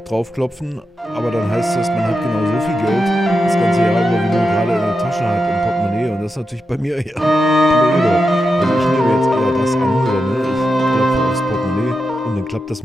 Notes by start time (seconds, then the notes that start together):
Already playing: F3
0.98 F5
1.04 D#3 D#5
1.41 F3 F5
1.98 D#3 D#5
2.54 F5
2.87 G3 G5
3.26 F3 F5
3.97 G5
4.32 F3 F5
4.68 D#5
5.05 F3 F5
7.19 D#3 D#5
7.92 F3 F5
8.28 D#5
8.47 D#5
8.62 C3 C5
9.01 A#4
9.32 C3 D#5
9.37 C5
9.55 C5
9.74 A#4
10.06 C3 C5
10.44 G3
10.79 C4
11.16 D#4
11.54 G4
11.91 D#5
12.00 C5
12.09 A#4
12.18 C5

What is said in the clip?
draufklopfen, aber dann heißt das, man hat genau so viel Geld das ganze Jahr über, wie man gerade in der Tasche hat, im Portemonnaie. Und das ist natürlich bei mir eher blöde. Also ich nehme jetzt eher das andere, ne? Ich klopfe aufs Portemonnaie und dann klappt das